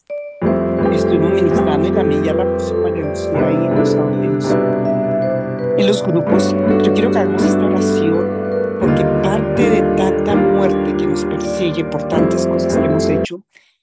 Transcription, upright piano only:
0.42 F2 G3 A3
0.47 C4 E4
0.79 F2 G3 A3
0.84 C4 G4
1.51 F2 G3 A3
1.56 C4 G4
3.34 C3 G3 B3
3.39 D4 E4
3.71 C3 G3 B3
3.77 D4 E4
4.44 B2 C3 G3
4.50 D4 E4
6.26 G2 A3 B3
6.32 D4 F#4
6.63 G2 A3 B3
6.69 D4 F#4
7.37 G2 A3 B3
7.42 D4 E4
8.81 D#2 G3 A#3
8.87 D3 F4
9.55 D#2 G3 A#3
9.61 D4 F4
10.28 D#2 G3 A#3
10.33 D4 F4
12.12 F2 G3 A3
12.18 C4 E4
12.70 F2 G3 A3
12.75 C4 E4

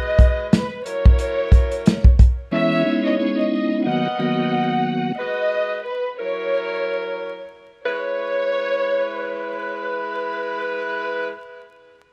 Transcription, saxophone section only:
Already playing: G#3 F#4 B4
0.86 F#3 E4 A#4
2.53 G#3 E4 C#5
3.86 B3 A#4 D#5
5.19 G#3 F#4 B4
6.19 F#3 E4 A#4
7.86 G#3 E4 B4

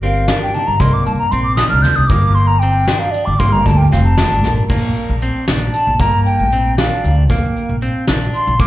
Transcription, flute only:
0.04 F5
0.42 G5
0.54 A5
0.67 A#5
0.80 C6
0.93 D6
1.06 A5
1.19 A#5
1.31 C6
1.43 D6
1.56 D#6
1.69 F6
1.82 G6
1.96 D#6
2.07 D6
2.35 C6
2.47 A#5
2.59 G5
2.99 F5
3.11 D5
3.25 D6
3.39 C6
3.52 A#5
3.66 A5
3.77 G5
3.92 F5
4.04 A5
5.73 A5
6.00 A#5
6.25 G5
6.79 F5
8.35 C6
8.60 D6

